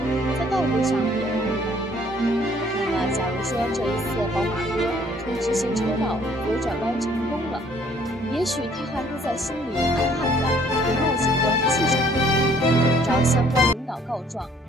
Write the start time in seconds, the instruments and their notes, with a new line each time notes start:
0.02 double bass section C2, cello section C4, viola section G4, violin section A4 D#5
0.28 violin section D5
0.51 double bass section A1, cello section C4, violin section G4 C5 D#5
0.98 double bass section G1, cello section A3, violin section F4 C5 F5, viola section A4
1.23 violin section D#4
1.46 double bass section A#1, cello section G3, violin section D4 D5 G5
1.93 double bass section A#1, cello section A#3, violin section F4 F5 A#5, viola section G4
2.05 violin section G4 D5 G5
2.16 cello section A#3, violin section F4 F5 A#5
2.27 violin section G4 D5 G5
2.40 cello section D4, violin section F4 F5 A#5
2.51 violin section G4 D5 G5
2.64 violin section F4 F5 A#5, cello section G4
2.76 violin section G4 D5 G5
2.88 double bass section C2, cello section E4, violin section E4 E5 C6, viola section A4
3.00 cello section C4, violin section G4 C5 G5
3.10 violin section E4 E5 C6
3.23 violin section G4 C5 G5
3.36 violin section E4 E5 C6, viola section G4
3.47 violin section G4 C5 G5
3.59 cello section A#3, violin section E4 E5 C6
3.70 violin section G4 C5 G5
3.81 double bass section A1, cello section C4, violin section F4 C5 A5, viola section F4
3.94 violin section A4 F5
4.05 cello section C4, violin section F4 C5 A5
4.18 violin section A4 F5
4.30 cello section F4, violin section F4 C5 A5
4.41 violin section A4 F5
4.52 violin section F4 C5 A5, cello section A4
4.64 violin section A4 F5
4.77 double bass section A#1, viola section D4, violin section F4 A#4 G5, cello section F4
4.88 cello section E4, violin section G4 D5 F5
5.00 cello section F3, violin section F4 A#4 G5
5.12 violin section G4 D5 F5
5.24 cello section G3, violin section F4 A#4 G5, viola section A#4
5.36 violin section G4 D5 F5
5.48 violin section F4 A#4 G5
5.61 violin section G4 D5 F5
5.72 double bass section C2, cello section A3, violin section E4 A#4 G5, viola section A4
5.83 violin section G4 C5 E5
5.96 cello section A3, violin section E4 A#4 G5
6.08 violin section G4 C5 E5
6.20 cello section C4, violin section E4 A#4 G5, viola section G4
6.31 violin section G4 C5 E5
6.44 violin section E4 A#4 G5, cello section E4
6.55 violin section G4 C5 E5
6.67 double bass section D2, violin section D4 A4 D5, cello section D4, viola section F4
6.80 cello section A#3, violin section F4 D5 F5
6.93 violin section D4 A4 D5
7.05 violin section F4 D5 F5
7.18 cello section A3, violin section D4 A4 D5
7.30 cello section G3, violin section F4 D5 F5
7.43 violin section D4 A4 D5
7.55 violin section F4 D5 F5
7.68 double bass section C2, cello section A#3, violin section A4 C5 A5, viola section C5
7.82 violin section F4 A4 F5
7.94 violin section A4 C5 A5
8.07 violin section F4 A4 F5
8.20 cello section A3, violin section A4 C5 A5, viola section C5
8.32 violin section F4 A4 F5
8.45 violin section A4 C5 A5, viola section D5
8.58 violin section F4 A4 F5
8.69 violin section E4 C5 G5, viola section E5
8.84 violin section G4 E5
8.96 viola section D4 C5, violin section E4 C5 D5 G5
9.09 violin section G4 E5
9.22 violin section E4 C5 E5 G5, viola section E4 D5
9.35 violin section G4 E5
9.47 violin section E4 C5 G5, viola section C5
9.60 violin section G4 E5
9.73 double bass section F1, cello section F2, violin section A3 C4 F5, viola section F4
9.96 violin section A3 C4 F5, viola section F4
10.21 double bass section F1, cello section F2, violin section A3 C4 A5, viola section A4
10.45 violin section A3 C4 C6, viola section C5
10.69 double bass section F1, cello section F2, violin section A3 C4 A5, viola section A4
10.82 viola section F4, violin section F5
10.93 violin section A3 C4 A5, viola section A4
11.16 double bass section F1, cello section F2, violin section A3 C4 A5, viola section A4
11.42 violin section A3 C4
11.65 double bass section E1, cello section E2, violin section C4 G5, viola section G4
11.89 violin section C4
12.12 double bass section E1, cello section E2, violin section C4 G5, viola section G4
12.37 violin section C4
12.60 double bass section E1, cello section E2, violin section C4 E5, viola section E4
12.83 violin section C4
13.07 double bass section E1, cello section E2, violin section C4 C5, viola section C4
13.31 violin section C4
13.54 cello section D2, double bass section D2, violin section A#3 F4 C6, viola section C5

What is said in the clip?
在道路上也不例外。那么，假如说这一次宝马哥从直行车道左转弯成功了，也许他还会在心里暗暗的给茂警官记上一笔，找相关领导告状，